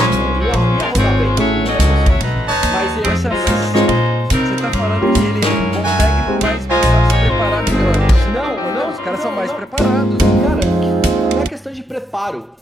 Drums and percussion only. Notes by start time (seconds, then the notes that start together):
0.11 hi-hat pedal
0.53 kick, ride
0.80 ride
0.95 kick, hi-hat pedal, ride
1.37 kick, ride
1.64 snare
1.79 kick, snare, hi-hat pedal, ride
2.06 kick, ride
2.20 kick, ride
2.63 kick, hi-hat pedal, ride
3.04 kick, ride
3.47 kick, hi-hat pedal, ride
3.61 snare
3.75 snare
3.89 kick, ride
4.30 kick, hi-hat pedal, ride
4.58 ride
4.73 kick, ride
5.15 kick, hi-hat pedal, ride
5.42 snare, ride
5.72 snare
5.86 snare
5.99 kick, hi-hat pedal, ride
6.41 kick, ride
6.82 kick, hi-hat pedal, ride
7.10 ride
7.25 kick
7.67 kick, hi-hat pedal, ride
7.94 ride
8.09 kick, crash
9.78 kick, ride
10.20 kick, hi-hat pedal, ride
10.62 kick, ride
11.04 kick, hi-hat pedal, ride
11.31 ride
11.46 kick, ride